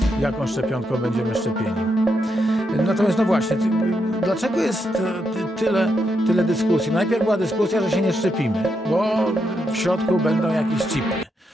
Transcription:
Already playing: ambient pad A3 E4
0.01 analog synth bass A1, acid bass A3, snare, closed hi-hat, cabasa
0.12 ambient pad A3 A4, acid bass A3, analog synth lead A4
0.22 analog synth lead A3, high bongo
0.32 analog synth lead A3, acid bass A3
0.43 analog synth lead A3, acid bass E4
0.53 analog synth lead G4
0.63 analog synth lead A3, acid bass A3, high bongo
0.74 analog synth lead A3
0.84 acid bass A3, analog synth lead A3
0.94 acid bass A3, analog synth lead A4, high bongo
1.04 analog synth lead A3, acid bass E4
1.15 analog synth lead A3, acid bass A#3
1.25 acid bass A3, analog synth lead A4
1.35 analog synth lead A3, acid bass A#3, high bongo
1.45 analog synth lead A3, acid bass A3
1.56 acid bass A3, analog synth lead A#4
1.66 acid bass A3, analog synth lead A3, high bongo
1.76 acid bass A3, analog synth lead G4
1.87 analog synth lead A3
1.97 analog synth lead A3, acid bass A3
2.07 analog synth lead A3, acid bass E4, high bongo
2.17 analog synth lead E4
2.28 analog synth lead A3, acid bass A3
2.38 analog synth lead A3, high bongo
2.48 acid bass A3, analog synth lead A3
2.58 acid bass A3, analog synth lead G4
2.69 analog synth lead A3, acid bass E4
2.79 analog synth lead A3, acid bass A#3, high bongo
2.89 acid bass A3, analog synth lead G4
3.00 analog synth lead A3, acid bass A#3
3.10 acid bass A3, analog synth lead A3, high bongo
3.20 acid bass A3, analog synth lead A4
3.30 acid bass A3, analog synth lead A3
3.41 acid bass A3, analog synth lead A4
3.51 analog synth lead A3, high bongo
3.61 analog synth lead A3, acid bass A3
3.71 analog synth lead A3, acid bass E4
3.82 analog synth lead G4, high bongo
3.92 analog synth lead A3, acid bass A3
4.02 analog synth lead A3
4.13 acid bass A3, analog synth lead A3
4.23 acid bass A3, analog synth lead A4, high bongo
4.33 analog synth lead A3, acid bass E4
4.43 analog synth lead A3, acid bass A#3
4.54 acid bass A3, analog synth lead A4, high bongo
4.64 analog synth lead A3, acid bass A#3
4.74 acid bass A3, analog synth lead A3
4.84 acid bass A3, analog synth lead A#4
4.95 analog synth lead A3, acid bass A3, high bongo
5.05 acid bass A3, analog synth lead G4
5.15 analog synth lead A3
5.26 analog synth lead A3, acid bass A3, high bongo
5.36 analog synth lead A3, acid bass E4
5.46 analog synth lead E4
5.56 analog synth lead A3, acid bass A3
5.67 analog synth lead A3, high bongo
5.77 acid bass A3, analog synth lead A3
5.87 acid bass A3, analog synth lead G4
5.97 analog synth lead A3, acid bass E4, high bongo
6.08 analog synth lead A3, acid bass A3
6.18 analog synth lead E4
6.28 analog synth lead A3, acid bass A3
6.39 analog synth lead A3, acid bass A3, high bongo
6.49 acid bass A3, analog synth lead E4
6.59 acid bass A3, analog synth lead A3
6.69 acid bass A3, ambient pad G4, analog synth lead A4
6.80 analog synth lead A3, high bongo
6.90 analog synth lead A3, acid bass A3
7.00 analog synth lead A3, acid bass E4
7.10 analog synth lead G4
7.21 analog synth lead A3, acid bass A3, high bongo
7.31 analog synth lead A3
7.41 analog synth lead A3, acid bass A3
7.52 acid bass A3, analog synth lead A4, high bongo
7.62 analog synth lead A3, acid bass E4
7.72 analog synth lead A3, acid bass A#3
7.82 acid bass A3, analog synth lead A4
7.93 analog synth lead A3, acid bass A#3, high bongo
8.03 acid bass A3, analog synth lead A3
8.13 acid bass A3, analog synth lead A#4
8.24 acid bass A3, analog synth lead A3, high bongo
8.34 acid bass A3, analog synth lead G4
8.44 analog synth lead A3
8.54 acid bass A3, analog synth lead A3
8.65 analog synth lead A3, acid bass E4, high bongo
8.75 analog synth lead E4
8.85 analog synth lead A3, acid bass A3
8.95 analog synth lead A3, high bongo
9.06 acid bass A3, analog synth lead A3
9.16 acid bass A3, analog synth lead G4
9.26 analog synth lead A3, acid bass E4
9.37 analog synth lead A3, acid bass A#3, high bongo
9.47 acid bass A3, analog synth lead G4
9.57 analog synth lead A3, acid bass A#3
9.67 acid bass A3, analog synth lead A3, high bongo
9.78 acid bass A3, analog synth lead A4
9.88 acid bass A3, analog synth lead A3
9.98 acid bass A3, analog synth lead G4, riser
10.08 analog synth lead A3, high bongo
10.19 acid bass A3, analog synth lead A3
10.29 analog synth lead A3, acid bass E4
10.39 analog synth lead E4, high bongo
10.50 analog synth lead A3, acid bass A3
10.60 analog synth lead A3
10.70 acid bass A3, analog synth lead A3
10.80 acid bass A3, analog synth lead G4, high bongo
10.91 analog synth lead A3, acid bass E4
11.01 analog synth lead A3, acid bass A#3
11.11 acid bass A3, analog synth lead G4, high bongo

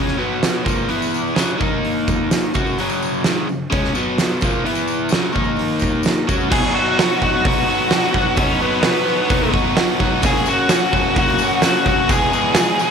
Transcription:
Already playing: overdriven electric guitar C#3 G#3 C#4
0.08 snare
0.17 overdriven electric guitar B2 F#3 B3
0.43 snare, open hi-hat, tambourine
0.56 tambourine
0.65 overdriven electric guitar A#2 F3 A#3, kick, tambourine
0.89 overdriven electric guitar E3 B3 E4, open hi-hat, tambourine
1.02 tambourine
1.14 tambourine
1.28 tambourine
1.35 overdriven electric guitar F#2 C#3 F#3, snare, open hi-hat, tambourine
1.58 overdriven electric guitar D#3 A#3 D#4, kick, tambourine
1.85 open hi-hat
2.08 kick, tambourine
2.31 snare, open hi-hat, tambourine
2.43 tambourine
2.54 overdriven electric guitar F#3 C#4 F#4, kick, tambourine
2.67 tambourine
2.78 overdriven electric guitar F#2 C#3 F#3, open hi-hat, tambourine
2.90 tambourine
3.03 tambourine
3.14 tambourine
3.24 overdriven electric guitar G#2 D#3 G#3, snare, open hi-hat, tambourine
3.48 overdriven electric guitar F#2 C#3, tambourine
3.70 overdriven electric guitar C#3 G#3 C#4, kick, open hi-hat
3.85 snare
3.94 overdriven electric guitar B2 F#3 B3, tambourine
4.18 snare, open hi-hat, tambourine
4.30 tambourine
4.41 overdriven electric guitar A#2 F3 A#3, kick, tambourine
4.53 tambourine
4.65 overdriven electric guitar E3 B3 E4, open hi-hat, tambourine
4.75 tambourine
4.88 tambourine
5.09 overdriven electric guitar F#2 C#3 F#3, snare, open hi-hat, tambourine
5.21 tambourine
5.32 overdriven electric guitar D#3 A#3 D#4, kick, tambourine
5.44 tambourine
5.56 open hi-hat, tambourine
5.68 tambourine
5.79 kick, tambourine
5.91 tambourine
6.03 snare, open hi-hat, tambourine
6.27 overdriven electric guitar F#3 C#4 F#4, kick, tambourine
6.41 tambourine
6.50 overdriven electric guitar B2 F#3 B3 D#4 F#4, lead electric guitar G#4, kick, crash
6.74 overdriven electric guitar B2 F#3 B3 D#4 F#4
6.98 overdriven electric guitar B2 F#3 B3 D#4 F#4, snare, open hi-hat
7.22 overdriven electric guitar B2 F#3 B3 D#4 F#4, kick
7.45 overdriven electric guitar B2 F#3 B3 D#4 F#4, kick, open hi-hat
7.68 overdriven electric guitar B2 F#3 B3 D#4 F#4
7.91 overdriven electric guitar B2 F#3 B3 D#4 F#4, snare, open hi-hat
8.14 overdriven electric guitar B2 F#3 B3 D#4 F#4, kick
8.37 overdriven electric guitar B2 F#3 B3 D#4 F#4, lead electric guitar C#4, kick, open hi-hat
8.62 overdriven electric guitar B2 F#3 B3 D#4 F#4
8.82 overdriven electric guitar B2 F#3 B3 D#4 F#4, snare, open hi-hat
9.04 overdriven electric guitar B2 F#3 B3 D#4 F#4
9.28 overdriven electric guitar B2 F#3 B3 D#4 F#4, kick, open hi-hat
9.52 overdriven electric guitar B2 F#3 B3 D#4 F#4, kick
9.76 overdriven electric guitar B2 F#3 B3 D#4 F#4, snare, open hi-hat
9.99 overdriven electric guitar B2 F#3 B3 D#4 F#4, kick
10.22 overdriven electric guitar F#2 C#3 F#3 A#3 C#4 F#4, lead electric guitar G#4, kick, open hi-hat, tambourine
10.46 overdriven electric guitar F#2 C#3 F#3 A#3 C#4 F#4, tambourine
10.69 overdriven electric guitar F#2 C#3 F#3 A#3 C#4 F#4, snare, open hi-hat, tambourine
10.91 overdriven electric guitar F#2 C#3 F#3 A#3 C#4 F#4, kick
11.16 overdriven electric guitar F#2 C#3 F#3 A#3 C#4 F#4, kick, open hi-hat, tambourine
11.39 overdriven electric guitar F#2 C#3 F#3 C#4, tambourine
11.43 overdriven electric guitar A#3 F#4
11.62 overdriven electric guitar F#2 C#3 F#3 A#3 C#4 F#4, snare, open hi-hat, tambourine
11.86 overdriven electric guitar F#2 C#3 F#3 A#3 C#4 F#4, kick, tambourine
12.09 overdriven electric guitar E2 B2 E3 G#3 B3 G#4, kick, open hi-hat, tambourine
12.32 overdriven electric guitar E2 B2 E3 G#3 B3 G#4, tambourine
12.55 overdriven electric guitar E2 B2 E3 G#3 B3 G#4, snare, open hi-hat, tambourine
12.79 overdriven electric guitar E2 B2 E3 G#3 B3 G#4, tambourine

